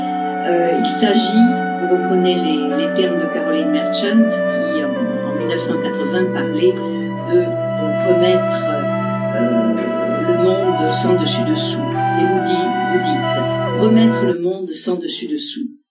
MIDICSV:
0, 0, Header, 1, 5, 480
1, 0, Start_track
1, 0, Tempo, 884956
1, 39, Time_signature, 4, 2, 24, 8
1, 3399, Tempo, 870827
1, 7847, End_track
2, 0, Start_track
2, 0, Title_t, "Synth texture"
2, 0, Program_c, 0, 99
2, 1953, Note_on_c, 0, 83, 83
2, 7847, Note_off_c, 0, 83, 0
2, 7847, End_track
3, 0, Start_track
3, 0, Title_t, "Shakuhachi"
3, 0, Program_c, 1, 77
3, 0, Note_on_c, 1, 78, 97
3, 1463, Note_off_c, 1, 78, 0
3, 1466, Note_on_c, 1, 74, 88
3, 1959, Note_on_c, 1, 76, 86
3, 1967, Note_off_c, 1, 74, 0
3, 2193, Note_on_c, 1, 74, 84
3, 2201, Note_off_c, 1, 76, 0
3, 2693, Note_on_c, 1, 72, 68
3, 2701, Note_off_c, 1, 74, 0
3, 2927, Note_on_c, 1, 70, 92
3, 2935, Note_off_c, 1, 72, 0
3, 2997, Note_off_c, 1, 70, 0
3, 2997, Note_on_c, 1, 71, 92
3, 3739, Note_off_c, 1, 71, 0
3, 3896, Note_on_c, 1, 76, 107
3, 5301, Note_off_c, 1, 76, 0
3, 5328, Note_on_c, 1, 76, 98
3, 5807, Note_on_c, 1, 78, 104
3, 5815, Note_off_c, 1, 76, 0
3, 6044, Note_on_c, 1, 76, 91
3, 6052, Note_off_c, 1, 78, 0
3, 6371, Note_off_c, 1, 76, 0
3, 6529, Note_on_c, 1, 79, 98
3, 6769, Note_on_c, 1, 78, 109
3, 6778, Note_off_c, 1, 79, 0
3, 7239, Note_on_c, 1, 76, 98
3, 7247, Note_off_c, 1, 78, 0
3, 7481, Note_on_c, 1, 72, 84
3, 7490, Note_off_c, 1, 76, 0
3, 7500, Note_on_c, 1, 71, 91
3, 7505, Note_off_c, 1, 72, 0
3, 7847, Note_off_c, 1, 71, 0
3, 7847, End_track
4, 0, Start_track
4, 0, Title_t, "Harp"
4, 0, Program_c, 2, 46
4, 2439, Note_on_c, 2, 67, 66
4, 2918, Note_on_c, 2, 66, 52
4, 3818, Note_off_c, 2, 67, 0
4, 4297, Note_off_c, 2, 66, 0
4, 4842, Note_on_c, 2, 69, 67
4, 4992, Note_on_c, 2, 74, 48
4, 6210, Note_off_c, 2, 69, 0
4, 6344, Note_off_c, 2, 74, 0
4, 7723, Note_on_c, 2, 71, 54
4, 7847, Note_off_c, 2, 71, 0
4, 7847, End_track
5, 0, Start_track
5, 0, Title_t, "Ambient pad"
5, 0, Program_c, 3, 92
5, 0, Note_on_c, 3, 54, 66
5, 0, Note_on_c, 3, 60, 74
5, 0, Note_on_c, 3, 62, 70
5, 0, Note_on_c, 3, 69, 67
5, 1956, Note_off_c, 3, 54, 0
5, 1959, Note_on_c, 3, 55, 75
5, 1966, Note_off_c, 3, 60, 0
5, 2346, Note_on_c, 3, 47, 74
5, 2472, Note_on_c, 3, 64, 87
5, 3268, Note_off_c, 3, 62, 0
5, 3399, Note_off_c, 3, 69, 0
5, 7847, Note_off_c, 3, 47, 0
5, 7847, Note_off_c, 3, 55, 0
5, 7847, Note_off_c, 3, 64, 0
5, 7847, End_track
0, 0, End_of_file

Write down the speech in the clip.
Euh, il s'agit, vous reprenez les, termes de Caroline Merchant qui en, en 1980 parlait de remettre le monde sans dessus-dessous et vous, dit, vous dites remettre le monde sans dessus-dessous,